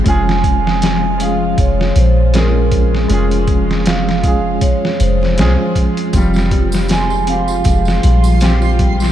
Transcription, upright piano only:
X:1
M:4/4
L:1/8
Q:"Swing 16ths" 1/4=79
K:Dblyd
V:1 name="Upright piano"
[A,DFA]3 [A,DFA]3 [A,DFA]2 | [A,DFA]3 [A,DFA]3 [A,DFA]2 | [G,CF]3 [CFG]3 [CFG]2 |]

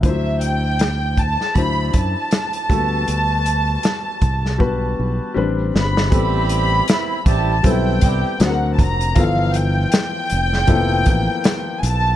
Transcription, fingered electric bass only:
X:1
M:4/4
L:1/16
Q:"Swing 16ths" 1/4=79
K:Ador
V:1 name="Fingered electric bass" clef=bass
D,,6- D,, z D,,2 F,, z3 D,,2 | D,,4 z2 C,,2 B,,,2 B,,, z A,,,2 G,,,2 | A,,,4 z2 A,,,2 B,,,2 C,, z D,,2 ^E,,,2 | G,,,4 z2 =F,,,2 F,,,2 A,,, z3 B,,,2 |]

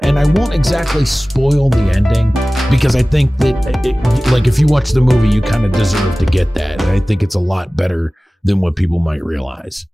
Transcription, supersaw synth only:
X:1
M:4/4
L:1/16
Q:"Swing 16ths" 1/4=142
K:G
V:1 name="Supersaw synth"
[G,DFBd]6 [G,DFBd] z8 z | [G,CEBd]2 z4 [G,CEBd] z [G,CEBd]2 z6 | [A,CGBd]6 [A,CGBd] z8 z | [A,D=Fcd]2 z4 [A,DFcd] z [A,DFcd]2 z6 |
[G,DFBd]2 z12 z2 |]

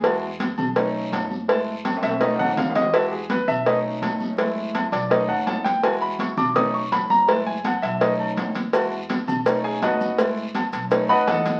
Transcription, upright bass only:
X:1
M:4/4
L:1/8
Q:1/4=166
K:Bmix
V:1 name="Upright bass" clef=bass
E,,3 B,,,3 F,,,2- | F,,,3 B,,,3 E,,2- | E,,3 B,,,3 F,,,2- | F,,,3 B,,,2 D,, E,,2- |
E,,3 B,,,3 F,,,2- | F,,,3 B,,,3 E,,2- | E,,3 B,,,3 F,,,2- | F,,,3 B,,,2 D,, E,,2 |]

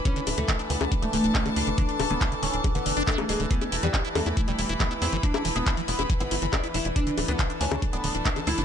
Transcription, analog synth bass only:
X:1
M:4/4
L:1/16
Q:1/4=139
K:Ddor
V:1 name="Analog synth bass" clef=bass
z2 D,,, D,, z2 D,, D,, z D,,, D,,, D,,, z2 D,, ^F,,, | z2 D,,, D,,, z2 D,,, D,,, z ^F,,, F,,, F,,, z2 D,,, D,,, | z2 E,,, E,, z2 E,, E,, z E,,, E,,, E,,, z2 E,, G,,, | z2 E,,, E,,, z2 E,,, E,,, z G,,, G,,, G,,, z2 E,,, E,,, |
z2 D,,, D,, z2 D,, D,, z D,,, D,,, D,,, z2 D,, ^F,,, |]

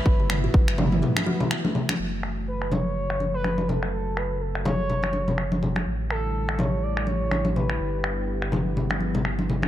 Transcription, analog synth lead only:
X:1
M:4/4
L:1/16
Q:"Swing 16ths" 1/4=124
K:F#phr
V:1 name="Analog synth lead"
B6 z8 z2 | z4 B2 c4- c B3 A2 | A2 B2 A2 c8 z2 | z2 A4 c2 d2 c4 B2- |
B6 z8 z2 |]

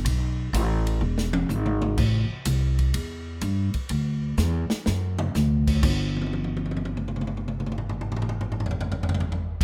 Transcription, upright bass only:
X:1
M:4/4
L:1/8
Q:"Swing" 1/4=125
K:Ador
V:1 name="Upright bass" clef=bass
B,,,2 A,,,2 E,,,2 ^G,,,2 | A,,, z C,,2 E,,2 G,, z | D,,2 E,, z F,,2 D,,2 | G,,,8- |
G,,,8 |]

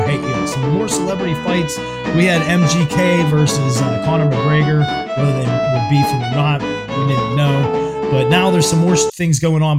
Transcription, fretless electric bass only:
X:1
M:4/4
L:1/8
Q:"Swing" 1/4=211
K:D
V:1 name="Fretless electric bass" clef=bass
D,,2 C,,2 B,,,2 D,,2 | ^D,,2 C,,2 B,,,2 D,,2 | E,,2 D,,2 F,,2 E,,2 | A,,2 G,,2 F,,2 E,,2 |
D,,2 C,, z B,,,2 A,,,2 | ^G,,,2 F,,,2 E,,,2 G,,,2 | A,,,2 C,,2 E,,2 C,,2 | D,,2 E,,2 F,,2 D,,2 |]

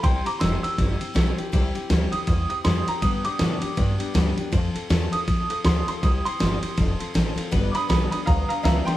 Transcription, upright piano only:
X:1
M:4/4
L:1/8
Q:"Swing" 1/4=160
K:C
V:1 name="Upright piano"
[gc'] [_bd'] [c'e'] e'4- e'- | e' z2 _e' z e' c' _b | _e' d'6 z | z3 _e' z e' c' c' |
_e' c'6 z | z [bd'_e'] [be'] [be'] [f_b] [fb] [=efb] [gc'] |]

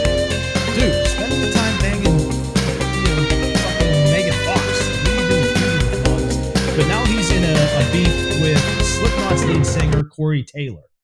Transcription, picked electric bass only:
X:1
M:4/4
L:1/16
Q:1/4=120
K:Cm
V:1 name="Picked electric bass" clef=bass
F,,,2 F,,,2 F,,,2 F,,,3 z F,,,2 F,,,2 =B,,,2 | C,,2 C,,2 C,,2 C,,3 z C,,2 B,,,2 G,,,2- | G,,,2 G,,,2 G,,,2 G,,,3 z G,,,2 G,,,2 =B,,,2 | C,,2 C,,2 C,,2 C,,3 z C,,2 B,,,2 =E,,,2 |
F,,,2 F,,,2 F,,,2 F,,,3 z F,,,2 F,,,2 =B,,,2 |]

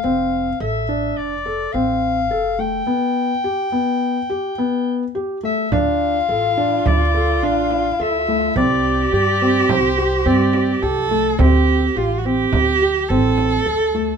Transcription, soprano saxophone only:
X:1
M:5/4
L:1/8
Q:1/4=106
K:Ddor
V:1 name="Soprano saxophone"
f2 e2 d2 f3 g- | g8 z e | f4 d2 f2 e2 | d2 d2 c2 d2 z2 |
z8 z2 |]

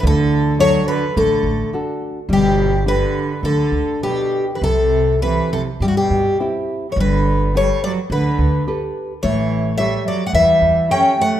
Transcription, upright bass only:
X:1
M:4/4
L:1/8
Q:1/4=106
K:Glyd
V:1 name="Upright bass" clef=bass
D,,4 A,,, A,,, z2 | G,,,4 D,, D,, z2 | =C,,4 G,, G,, z2 | G,,,4 D,, D,, z2 |
A,,,4 E,, E,, z2 |]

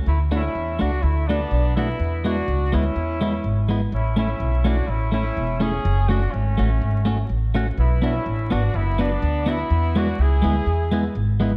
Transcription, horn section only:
X:1
M:4/4
L:1/8
Q:"Swing" 1/4=124
K:Emix
V:1 name="Horn section"
[A,E] [CE]2 [DF] [A,E] [B,D]2 [B,E]- | [B,E] [DF]2 [CE]4 z | [CE] [CE]2 [DF] [CE] [CE]2 [CG]- | [CG] [DF] [A,C]4 z2 |
[B,E] [CE]2 [DF] [B,E] [B,D]2 [B,E]- | [B,E] [DF] [EG]4 z2 |]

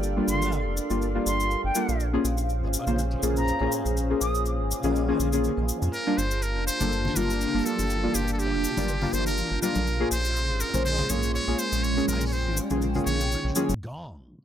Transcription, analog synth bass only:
X:1
M:4/4
L:1/16
Q:"Swing 16ths" 1/4=122
K:Bb
V:1 name="Analog synth bass" clef=bass
G,,, z G,,,3 F,,, z G,,,2 z G,,,2 z G,,, z B,,,- | B,,, z B,,,3 _A,,, z B,,,2 z B,,,2 z B,,, z B,,,- | B,,, z B,,,3 _A,,, z B,,,2 z B,,,2 z B,,, z F,, | z2 G,,,3 F,,, z G,,,2 z G,,,2 z G,,, z G,,,- |
G,,, z G,,,3 F,,, z G,,,2 z G,,,2 z G,,, z B,,,- | B,,, z B,,,3 _A,,, z B,,,2 z B,,,2 z B,,, z B,,,- | B,,, z B,,,3 _A,,, z B,,,2 z B,,,2 z B,,, z G,,, |]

